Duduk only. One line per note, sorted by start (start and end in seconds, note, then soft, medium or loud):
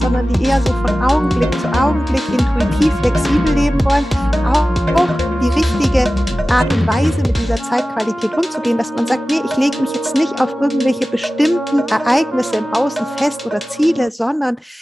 0.66 1.06 F4 loud
1.10 1.54 F#4 loud
1.53 1.98 F4 loud
1.96 2.40 D#4 loud
2.39 2.62 C#4 loud
2.61 2.81 D#4 loud
2.82 3.86 F4 loud
4.12 4.32 C#4 loud
4.33 4.56 D#4 loud
4.55 4.97 F4 loud
4.98 7.10 F4 loud
7.57 8.01 C#4 medium
8.00 8.43 F4 loud
8.43 9.25 D#4 loud
9.29 9.69 C#4 medium
9.73 10.17 D#4 medium
10.16 10.80 C#4 medium
11.45 11.90 C#4 medium
11.88 12.10 D#4 loud
12.10 12.30 D#4 medium
12.32 12.55 F4 loud
12.53 12.96 D#4 loud
12.97 13.37 C#4 medium